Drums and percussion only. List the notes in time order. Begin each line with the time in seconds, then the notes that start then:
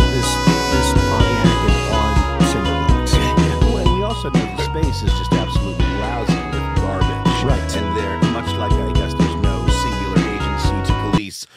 0.00 kick, hi-hat pedal
0.23 hi-hat pedal, open hi-hat
0.47 snare, hi-hat pedal, open hi-hat
0.72 hi-hat pedal, open hi-hat
0.95 kick, hi-hat pedal, open hi-hat
1.20 kick, snare, hi-hat pedal, open hi-hat
1.44 snare, hi-hat pedal, open hi-hat
1.68 kick, hi-hat pedal, open hi-hat
1.92 hi-hat pedal, open hi-hat
2.16 kick, hi-hat pedal, open hi-hat
2.40 snare, hi-hat pedal, open hi-hat
2.65 hi-hat pedal, open hi-hat
2.88 kick, hi-hat pedal, open hi-hat
3.12 kick, hi-hat pedal, open hi-hat
3.37 snare, hi-hat pedal, open hi-hat
3.61 kick, hi-hat pedal, open hi-hat
3.86 kick, closed hi-hat
4.10 closed hi-hat
4.34 snare, closed hi-hat
4.59 closed hi-hat
4.83 kick, closed hi-hat
5.07 kick, snare, closed hi-hat
5.32 snare, closed hi-hat
5.55 kick, open hi-hat
5.79 kick, crash
6.04 closed hi-hat
6.28 snare, closed hi-hat
6.53 closed hi-hat
6.76 kick, closed hi-hat
7.01 kick, snare, closed hi-hat
7.25 snare, closed hi-hat
7.50 kick, open hi-hat
7.74 closed hi-hat
7.98 closed hi-hat
8.22 snare, closed hi-hat
8.47 closed hi-hat
8.70 kick, closed hi-hat
8.95 kick, closed hi-hat
9.19 snare, closed hi-hat
9.44 kick, open hi-hat
9.68 kick, closed hi-hat
9.92 closed hi-hat
10.16 snare, closed hi-hat
10.40 closed hi-hat
10.64 kick, closed hi-hat
10.88 kick, snare, closed hi-hat
11.13 snare, closed hi-hat